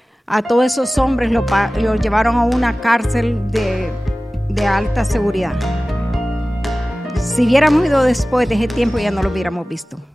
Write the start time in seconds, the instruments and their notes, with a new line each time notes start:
0.45 upright piano F5
0.83 upright piano D#5
0.94 upright bass A#1, ukulele D4 F4 A#4 C5, upright piano D5, kick
1.35 upright bass C2, upright piano C5
1.48 ukulele D4 F4 A#4 C5, clap
1.73 upright bass A#1, ukulele D4 F4 C5, upright piano D#5
1.98 ukulele D4 F4 A#4 C5, upright piano D5, kick
2.27 upright piano A#4
2.52 ukulele D4 F4 A#4 C5, clap
2.78 ukulele D4 F4 C5
3.03 upright bass G#1, ukulele D#4 F4 G#4 C5, kick
3.55 ukulele D#4 F4 G#4 C5, clap
3.80 ukulele D#4 F4 C5
4.05 ukulele D#4 F4 G#4 C5, kick
4.34 upright bass G#1
4.58 ukulele D#4 F4 G#4 C5, upright piano C5, clap
4.84 upright bass G#1, ukulele D#4 F4 C5
4.98 upright piano D#5
5.09 upright bass A#1, steel-string acoustic guitar F3 D4, ukulele D4 F4 G#4 A#4, upright piano D5, kick
5.37 steel-string acoustic guitar G#3
5.50 upright bass C2, upright piano D#5
5.61 steel-string acoustic guitar F3, ukulele D4 F4 G#4 A#4, upright piano F5, clap
5.87 upright bass A#1, steel-string acoustic guitar G#3, ukulele D4 F4 A#4, upright piano D#5
6.13 ukulele D4 F4 G#4 A#4, steel-string acoustic guitar D4, upright piano F5, kick
6.39 steel-string acoustic guitar G#3
6.64 ukulele D4 F4 G#4 A#4, steel-string acoustic guitar D4, upright piano F5, clap
6.89 steel-string acoustic guitar F3, ukulele D4 F4 A#4
7.05 upright piano D#5
7.15 upright bass A#1, steel-string acoustic guitar F3 D4, ukulele D4 F4 G#4 A#4, upright piano D5, kick
7.30 upright piano A#4
7.42 steel-string acoustic guitar G#3, tambourine
7.67 steel-string acoustic guitar F3, ukulele D4 F4 G#4 A#4, upright piano C5, clap
7.92 steel-string acoustic guitar G#3, ukulele D4 F4 A#4, tambourine
8.18 ukulele D4 F4 G#4 A#4, steel-string acoustic guitar D4, upright piano D5, kick
8.44 upright bass A#1, steel-string acoustic guitar G#3, tambourine
8.70 steel-string acoustic guitar C4, ukulele D4 F4 G#4 A#4, clap
8.84 steel-string acoustic guitar D4
8.95 upright bass D2, steel-string acoustic guitar F3, ukulele D4 F4 A#4, tambourine
9.20 upright bass D#2, steel-string acoustic guitar D#3 A#3 D4, ukulele D#4 G4 A#4 D5, upright piano A#4, kick, ride bell
9.24 steel-string acoustic guitar G4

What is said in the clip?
a todos esos hombres los lo llevaron a una cárcel de, de, alta seguridad. Si hubiéramos ido después de ese tiempo ya no lo hubiéramos visto.